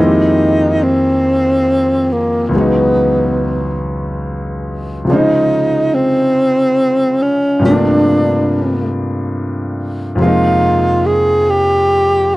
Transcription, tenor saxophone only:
0, 0, Header, 1, 2, 480
1, 0, Start_track
1, 0, Key_signature, -4, "minor"
1, 0, Tempo, 851064
1, 1426, Time_signature, 6, 3, 24, 8
1, 6976, End_track
2, 0, Start_track
2, 0, Title_t, "Tenor saxophone"
2, 0, Program_c, 0, 66
2, 0, Note_on_c, 0, 63, 76
2, 468, Note_on_c, 0, 60, 91
2, 477, Note_off_c, 0, 63, 0
2, 1196, Note_on_c, 0, 58, 72
2, 1204, Note_off_c, 0, 60, 0
2, 1394, Note_off_c, 0, 58, 0
2, 1394, Note_on_c, 0, 58, 46
2, 1439, Note_on_c, 0, 59, 69
2, 1448, Note_off_c, 0, 58, 0
2, 2153, Note_off_c, 0, 59, 0
2, 2879, Note_on_c, 0, 63, 91
2, 3350, Note_on_c, 0, 60, 91
2, 3359, Note_off_c, 0, 63, 0
2, 4072, Note_on_c, 0, 61, 77
2, 4081, Note_off_c, 0, 60, 0
2, 4309, Note_off_c, 0, 61, 0
2, 4316, Note_on_c, 0, 62, 77
2, 5009, Note_off_c, 0, 62, 0
2, 5757, Note_on_c, 0, 65, 79
2, 6239, Note_on_c, 0, 68, 89
2, 6247, Note_off_c, 0, 65, 0
2, 6484, Note_on_c, 0, 67, 103
2, 6493, Note_off_c, 0, 68, 0
2, 6972, Note_off_c, 0, 67, 0
2, 6976, End_track
0, 0, End_of_file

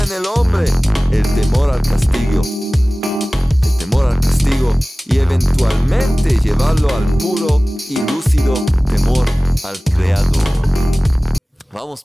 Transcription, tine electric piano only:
0, 0, Header, 1, 2, 480
1, 0, Start_track
1, 0, Key_signature, -4, "minor"
1, 0, Tempo, 594059
1, 1250, Time_signature, 4, 2, 24, 8
1, 9195, End_track
2, 0, Start_track
2, 0, Title_t, "Tine electric piano"
2, 0, Program_c, 0, 4
2, 1010, Note_on_c, 0, 56, 87
2, 1010, Note_on_c, 0, 63, 78
2, 1010, Note_on_c, 0, 65, 77
2, 1010, Note_on_c, 0, 67, 96
2, 1168, Note_off_c, 0, 56, 0
2, 1168, Note_off_c, 0, 63, 0
2, 1168, Note_off_c, 0, 65, 0
2, 1168, Note_off_c, 0, 67, 0
2, 1729, Note_on_c, 0, 67, 83
2, 1730, Note_on_c, 0, 56, 76
2, 1730, Note_on_c, 0, 63, 70
2, 1730, Note_on_c, 0, 65, 70
2, 2426, Note_off_c, 0, 67, 0
2, 2427, Note_off_c, 0, 56, 0
2, 2427, Note_off_c, 0, 63, 0
2, 2427, Note_off_c, 0, 65, 0
2, 2448, Note_on_c, 0, 67, 103
2, 2449, Note_on_c, 0, 56, 95
2, 2449, Note_on_c, 0, 65, 86
2, 2450, Note_on_c, 0, 63, 86
2, 2607, Note_off_c, 0, 56, 0
2, 2607, Note_off_c, 0, 63, 0
2, 2607, Note_off_c, 0, 65, 0
2, 2607, Note_off_c, 0, 67, 0
2, 4848, Note_on_c, 0, 63, 82
2, 4848, Note_on_c, 0, 65, 81
2, 4848, Note_on_c, 0, 67, 95
2, 4849, Note_on_c, 0, 56, 88
2, 5007, Note_off_c, 0, 56, 0
2, 5007, Note_off_c, 0, 63, 0
2, 5007, Note_off_c, 0, 65, 0
2, 5007, Note_off_c, 0, 67, 0
2, 5568, Note_on_c, 0, 56, 77
2, 5568, Note_on_c, 0, 63, 69
2, 5568, Note_on_c, 0, 65, 68
2, 5568, Note_on_c, 0, 67, 86
2, 6266, Note_off_c, 0, 56, 0
2, 6266, Note_off_c, 0, 63, 0
2, 6266, Note_off_c, 0, 65, 0
2, 6266, Note_off_c, 0, 67, 0
2, 6432, Note_on_c, 0, 56, 91
2, 6432, Note_on_c, 0, 63, 77
2, 6432, Note_on_c, 0, 65, 81
2, 6432, Note_on_c, 0, 67, 93
2, 6550, Note_off_c, 0, 63, 0
2, 6550, Note_off_c, 0, 67, 0
2, 6551, Note_off_c, 0, 56, 0
2, 6551, Note_off_c, 0, 65, 0
2, 6770, Note_on_c, 0, 67, 99
2, 6771, Note_on_c, 0, 56, 87
2, 6771, Note_on_c, 0, 63, 82
2, 6771, Note_on_c, 0, 65, 79
2, 6994, Note_off_c, 0, 56, 0
2, 6994, Note_off_c, 0, 63, 0
2, 6994, Note_off_c, 0, 65, 0
2, 6994, Note_off_c, 0, 67, 0
2, 8688, Note_on_c, 0, 63, 78
2, 8689, Note_on_c, 0, 56, 84
2, 8689, Note_on_c, 0, 65, 80
2, 8689, Note_on_c, 0, 67, 99
2, 8847, Note_off_c, 0, 56, 0
2, 8847, Note_off_c, 0, 63, 0
2, 8847, Note_off_c, 0, 65, 0
2, 8847, Note_off_c, 0, 67, 0
2, 9195, End_track
0, 0, End_of_file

